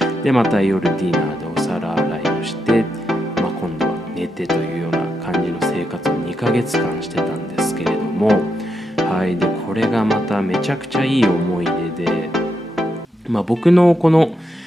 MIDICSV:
0, 0, Header, 1, 2, 480
1, 0, Start_track
1, 0, Key_signature, 1, "minor"
1, 0, Tempo, 560748
1, 9, Time_signature, 4, 2, 24, 8
1, 11171, End_track
2, 0, Start_track
2, 0, Title_t, "Synth pluck"
2, 0, Program_c, 0, 84
2, 7, Note_on_c, 0, 52, 98
2, 9, Note_on_c, 0, 59, 89
2, 10, Note_on_c, 0, 62, 86
2, 12, Note_on_c, 0, 67, 109
2, 195, Note_off_c, 0, 52, 0
2, 195, Note_off_c, 0, 59, 0
2, 196, Note_off_c, 0, 62, 0
2, 197, Note_off_c, 0, 67, 0
2, 379, Note_on_c, 0, 52, 75
2, 380, Note_on_c, 0, 59, 68
2, 382, Note_on_c, 0, 62, 71
2, 384, Note_on_c, 0, 67, 81
2, 554, Note_off_c, 0, 52, 0
2, 555, Note_off_c, 0, 59, 0
2, 556, Note_off_c, 0, 62, 0
2, 557, Note_off_c, 0, 67, 0
2, 727, Note_on_c, 0, 52, 77
2, 730, Note_on_c, 0, 59, 73
2, 732, Note_on_c, 0, 62, 72
2, 732, Note_on_c, 0, 67, 89
2, 914, Note_off_c, 0, 52, 0
2, 916, Note_off_c, 0, 59, 0
2, 917, Note_off_c, 0, 62, 0
2, 917, Note_off_c, 0, 67, 0
2, 967, Note_on_c, 0, 50, 89
2, 970, Note_on_c, 0, 57, 85
2, 971, Note_on_c, 0, 60, 85
2, 972, Note_on_c, 0, 67, 101
2, 1155, Note_off_c, 0, 50, 0
2, 1156, Note_off_c, 0, 57, 0
2, 1156, Note_off_c, 0, 60, 0
2, 1157, Note_off_c, 0, 67, 0
2, 1338, Note_on_c, 0, 50, 81
2, 1340, Note_on_c, 0, 57, 73
2, 1341, Note_on_c, 0, 60, 71
2, 1344, Note_on_c, 0, 67, 85
2, 1662, Note_off_c, 0, 50, 0
2, 1663, Note_off_c, 0, 57, 0
2, 1664, Note_off_c, 0, 60, 0
2, 1665, Note_off_c, 0, 67, 0
2, 1685, Note_on_c, 0, 50, 76
2, 1686, Note_on_c, 0, 57, 73
2, 1688, Note_on_c, 0, 60, 73
2, 1690, Note_on_c, 0, 67, 86
2, 1910, Note_off_c, 0, 50, 0
2, 1911, Note_off_c, 0, 57, 0
2, 1912, Note_off_c, 0, 60, 0
2, 1913, Note_off_c, 0, 67, 0
2, 1924, Note_on_c, 0, 52, 98
2, 1926, Note_on_c, 0, 59, 89
2, 1928, Note_on_c, 0, 62, 93
2, 1930, Note_on_c, 0, 67, 108
2, 2113, Note_off_c, 0, 52, 0
2, 2114, Note_off_c, 0, 59, 0
2, 2115, Note_off_c, 0, 62, 0
2, 2116, Note_off_c, 0, 67, 0
2, 2297, Note_on_c, 0, 52, 77
2, 2298, Note_on_c, 0, 59, 69
2, 2301, Note_on_c, 0, 62, 72
2, 2303, Note_on_c, 0, 67, 82
2, 2473, Note_off_c, 0, 52, 0
2, 2474, Note_off_c, 0, 59, 0
2, 2475, Note_off_c, 0, 62, 0
2, 2476, Note_off_c, 0, 67, 0
2, 2644, Note_on_c, 0, 52, 83
2, 2646, Note_on_c, 0, 57, 71
2, 2648, Note_on_c, 0, 60, 73
2, 2649, Note_on_c, 0, 67, 87
2, 2833, Note_off_c, 0, 52, 0
2, 2834, Note_off_c, 0, 57, 0
2, 2835, Note_off_c, 0, 60, 0
2, 2835, Note_off_c, 0, 67, 0
2, 2884, Note_on_c, 0, 52, 95
2, 2887, Note_on_c, 0, 57, 86
2, 2888, Note_on_c, 0, 60, 85
2, 2889, Note_on_c, 0, 67, 101
2, 3073, Note_off_c, 0, 52, 0
2, 3074, Note_off_c, 0, 57, 0
2, 3075, Note_off_c, 0, 60, 0
2, 3076, Note_off_c, 0, 67, 0
2, 3258, Note_on_c, 0, 52, 81
2, 3259, Note_on_c, 0, 57, 75
2, 3261, Note_on_c, 0, 60, 78
2, 3263, Note_on_c, 0, 67, 88
2, 3434, Note_off_c, 0, 52, 0
2, 3434, Note_off_c, 0, 57, 0
2, 3435, Note_off_c, 0, 60, 0
2, 3436, Note_off_c, 0, 67, 0
2, 3848, Note_on_c, 0, 52, 96
2, 3849, Note_on_c, 0, 59, 89
2, 3851, Note_on_c, 0, 62, 89
2, 3852, Note_on_c, 0, 67, 109
2, 4035, Note_off_c, 0, 52, 0
2, 4035, Note_off_c, 0, 59, 0
2, 4036, Note_off_c, 0, 62, 0
2, 4037, Note_off_c, 0, 67, 0
2, 4219, Note_on_c, 0, 52, 81
2, 4220, Note_on_c, 0, 59, 72
2, 4222, Note_on_c, 0, 62, 70
2, 4223, Note_on_c, 0, 67, 83
2, 4394, Note_off_c, 0, 52, 0
2, 4395, Note_off_c, 0, 59, 0
2, 4396, Note_off_c, 0, 62, 0
2, 4396, Note_off_c, 0, 67, 0
2, 4567, Note_on_c, 0, 52, 80
2, 4568, Note_on_c, 0, 59, 73
2, 4570, Note_on_c, 0, 62, 72
2, 4572, Note_on_c, 0, 67, 85
2, 4754, Note_off_c, 0, 52, 0
2, 4755, Note_off_c, 0, 59, 0
2, 4756, Note_off_c, 0, 62, 0
2, 4757, Note_off_c, 0, 67, 0
2, 4808, Note_on_c, 0, 50, 94
2, 4809, Note_on_c, 0, 57, 83
2, 4811, Note_on_c, 0, 60, 86
2, 4813, Note_on_c, 0, 67, 102
2, 4995, Note_off_c, 0, 50, 0
2, 4995, Note_off_c, 0, 57, 0
2, 4996, Note_off_c, 0, 60, 0
2, 4997, Note_off_c, 0, 67, 0
2, 5182, Note_on_c, 0, 50, 80
2, 5183, Note_on_c, 0, 57, 75
2, 5185, Note_on_c, 0, 60, 75
2, 5186, Note_on_c, 0, 67, 91
2, 5504, Note_off_c, 0, 50, 0
2, 5505, Note_off_c, 0, 57, 0
2, 5505, Note_off_c, 0, 60, 0
2, 5506, Note_off_c, 0, 67, 0
2, 5528, Note_on_c, 0, 50, 76
2, 5530, Note_on_c, 0, 57, 72
2, 5532, Note_on_c, 0, 60, 70
2, 5534, Note_on_c, 0, 67, 86
2, 5751, Note_off_c, 0, 50, 0
2, 5753, Note_off_c, 0, 57, 0
2, 5753, Note_off_c, 0, 60, 0
2, 5755, Note_off_c, 0, 67, 0
2, 5768, Note_on_c, 0, 52, 95
2, 5770, Note_on_c, 0, 59, 86
2, 5772, Note_on_c, 0, 62, 92
2, 5773, Note_on_c, 0, 67, 114
2, 5955, Note_off_c, 0, 52, 0
2, 5956, Note_off_c, 0, 59, 0
2, 5957, Note_off_c, 0, 62, 0
2, 5957, Note_off_c, 0, 67, 0
2, 6138, Note_on_c, 0, 52, 77
2, 6140, Note_on_c, 0, 59, 74
2, 6142, Note_on_c, 0, 62, 73
2, 6144, Note_on_c, 0, 67, 87
2, 6314, Note_off_c, 0, 52, 0
2, 6315, Note_off_c, 0, 59, 0
2, 6316, Note_off_c, 0, 62, 0
2, 6317, Note_off_c, 0, 67, 0
2, 6488, Note_on_c, 0, 52, 77
2, 6489, Note_on_c, 0, 57, 76
2, 6492, Note_on_c, 0, 60, 77
2, 6493, Note_on_c, 0, 67, 91
2, 6675, Note_off_c, 0, 52, 0
2, 6675, Note_off_c, 0, 57, 0
2, 6677, Note_off_c, 0, 60, 0
2, 6677, Note_off_c, 0, 67, 0
2, 6728, Note_on_c, 0, 52, 92
2, 6729, Note_on_c, 0, 57, 88
2, 6731, Note_on_c, 0, 60, 85
2, 6733, Note_on_c, 0, 67, 100
2, 6915, Note_off_c, 0, 52, 0
2, 6915, Note_off_c, 0, 57, 0
2, 6916, Note_off_c, 0, 60, 0
2, 6918, Note_off_c, 0, 67, 0
2, 7099, Note_on_c, 0, 52, 83
2, 7099, Note_on_c, 0, 57, 73
2, 7102, Note_on_c, 0, 60, 74
2, 7103, Note_on_c, 0, 67, 92
2, 7274, Note_off_c, 0, 52, 0
2, 7274, Note_off_c, 0, 57, 0
2, 7276, Note_off_c, 0, 60, 0
2, 7276, Note_off_c, 0, 67, 0
2, 7687, Note_on_c, 0, 52, 98
2, 7688, Note_on_c, 0, 59, 91
2, 7691, Note_on_c, 0, 62, 91
2, 7693, Note_on_c, 0, 67, 108
2, 7874, Note_off_c, 0, 52, 0
2, 7875, Note_off_c, 0, 59, 0
2, 7876, Note_off_c, 0, 62, 0
2, 7877, Note_off_c, 0, 67, 0
2, 8058, Note_on_c, 0, 52, 79
2, 8060, Note_on_c, 0, 59, 71
2, 8061, Note_on_c, 0, 62, 75
2, 8063, Note_on_c, 0, 67, 85
2, 8234, Note_off_c, 0, 52, 0
2, 8235, Note_off_c, 0, 59, 0
2, 8236, Note_off_c, 0, 62, 0
2, 8236, Note_off_c, 0, 67, 0
2, 8407, Note_on_c, 0, 52, 81
2, 8408, Note_on_c, 0, 59, 77
2, 8410, Note_on_c, 0, 62, 71
2, 8413, Note_on_c, 0, 67, 90
2, 8594, Note_off_c, 0, 52, 0
2, 8595, Note_off_c, 0, 59, 0
2, 8596, Note_off_c, 0, 62, 0
2, 8597, Note_off_c, 0, 67, 0
2, 8647, Note_on_c, 0, 50, 90
2, 8649, Note_on_c, 0, 57, 85
2, 8651, Note_on_c, 0, 60, 82
2, 8652, Note_on_c, 0, 67, 102
2, 8835, Note_off_c, 0, 50, 0
2, 8835, Note_off_c, 0, 57, 0
2, 8836, Note_off_c, 0, 60, 0
2, 8837, Note_off_c, 0, 67, 0
2, 9019, Note_on_c, 0, 50, 83
2, 9021, Note_on_c, 0, 57, 77
2, 9023, Note_on_c, 0, 60, 76
2, 9024, Note_on_c, 0, 67, 92
2, 9342, Note_off_c, 0, 50, 0
2, 9343, Note_off_c, 0, 57, 0
2, 9344, Note_off_c, 0, 60, 0
2, 9345, Note_off_c, 0, 67, 0
2, 9368, Note_on_c, 0, 50, 83
2, 9370, Note_on_c, 0, 57, 74
2, 9371, Note_on_c, 0, 60, 71
2, 9374, Note_on_c, 0, 67, 85
2, 9591, Note_off_c, 0, 50, 0
2, 9593, Note_off_c, 0, 57, 0
2, 9593, Note_off_c, 0, 60, 0
2, 9594, Note_off_c, 0, 67, 0
2, 9607, Note_on_c, 0, 52, 99
2, 9608, Note_on_c, 0, 59, 91
2, 9611, Note_on_c, 0, 62, 91
2, 9612, Note_on_c, 0, 67, 108
2, 9794, Note_off_c, 0, 52, 0
2, 9795, Note_off_c, 0, 59, 0
2, 9796, Note_off_c, 0, 62, 0
2, 9797, Note_off_c, 0, 67, 0
2, 9979, Note_on_c, 0, 52, 78
2, 9981, Note_on_c, 0, 59, 74
2, 9983, Note_on_c, 0, 62, 73
2, 9984, Note_on_c, 0, 67, 89
2, 10154, Note_off_c, 0, 52, 0
2, 10155, Note_off_c, 0, 59, 0
2, 10156, Note_off_c, 0, 62, 0
2, 10157, Note_off_c, 0, 67, 0
2, 10326, Note_on_c, 0, 52, 79
2, 10328, Note_on_c, 0, 57, 74
2, 10330, Note_on_c, 0, 60, 73
2, 10331, Note_on_c, 0, 67, 92
2, 10514, Note_off_c, 0, 52, 0
2, 10515, Note_off_c, 0, 57, 0
2, 10516, Note_off_c, 0, 60, 0
2, 10516, Note_off_c, 0, 67, 0
2, 10564, Note_on_c, 0, 52, 90
2, 10566, Note_on_c, 0, 57, 82
2, 10568, Note_on_c, 0, 60, 86
2, 10570, Note_on_c, 0, 67, 105
2, 10753, Note_off_c, 0, 52, 0
2, 10754, Note_off_c, 0, 57, 0
2, 10755, Note_off_c, 0, 60, 0
2, 10756, Note_off_c, 0, 67, 0
2, 10937, Note_on_c, 0, 52, 83
2, 10938, Note_on_c, 0, 57, 72
2, 10941, Note_on_c, 0, 60, 77
2, 10943, Note_on_c, 0, 67, 86
2, 11114, Note_off_c, 0, 52, 0
2, 11114, Note_off_c, 0, 57, 0
2, 11115, Note_off_c, 0, 60, 0
2, 11116, Note_off_c, 0, 67, 0
2, 11171, End_track
0, 0, End_of_file